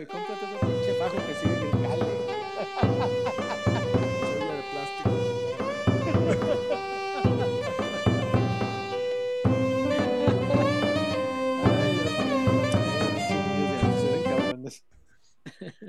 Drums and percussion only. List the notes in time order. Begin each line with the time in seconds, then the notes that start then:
0.62 frame drum
1.17 frame drum
1.45 frame drum
1.73 frame drum
2.01 frame drum
2.83 frame drum
3.38 frame drum
3.66 frame drum
3.94 frame drum
4.22 frame drum
5.05 frame drum
5.60 frame drum
5.87 frame drum
6.14 frame drum
6.42 frame drum
7.24 frame drum
7.79 frame drum
8.06 frame drum
8.34 frame drum
8.61 frame drum
9.45 frame drum
9.99 frame drum
10.27 frame drum
10.54 frame drum
10.82 frame drum
11.65 frame drum
12.20 frame drum
12.47 frame drum
12.74 frame drum
13.01 frame drum
13.83 frame drum
14.38 frame drum